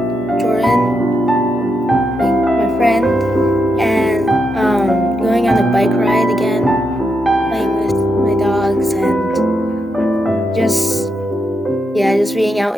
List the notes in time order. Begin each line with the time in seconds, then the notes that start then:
Already playing: B1 G3 D4 F4 D5 E5
0.29 G3 D4 F4 F5
0.63 B1 B5
0.99 G3 D4 F4
1.28 A5
1.61 G3 D4 F4
1.89 C2 G5
2.19 G3 C4 E4 F5
2.43 E5 F5
2.78 G3 C4 E4
3.03 G2 C5
3.35 G3 C4 E4
3.96 G3 C4 E4
4.28 C2 G5
4.62 G#3 C4 F4
4.88 F5
5.20 G#3 C4 F4
5.48 B1 G5
5.81 G3 D4 F4
6.07 B5
6.40 G3 D4 F4
6.63 C2 A5
6.99 G3 C4 E4
7.26 G5
7.59 G3 C4 E4
7.88 G2
8.16 G3 C4 E4
8.76 G3 C4 E4
9.02 F2 B4
9.33 A3 C4 E4 C5
9.95 A3 C4 E4 D5
10.26 G2 E5
10.60 G3 C4 E4
10.91 G2 B4
11.30 G3 D4 F4
11.65 C3 C5
12.03 G3 C4 E4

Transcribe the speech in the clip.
Jordan, like my friend, and um going on a bike ride again, Yeah. playing with my dogs and just yeah, just being out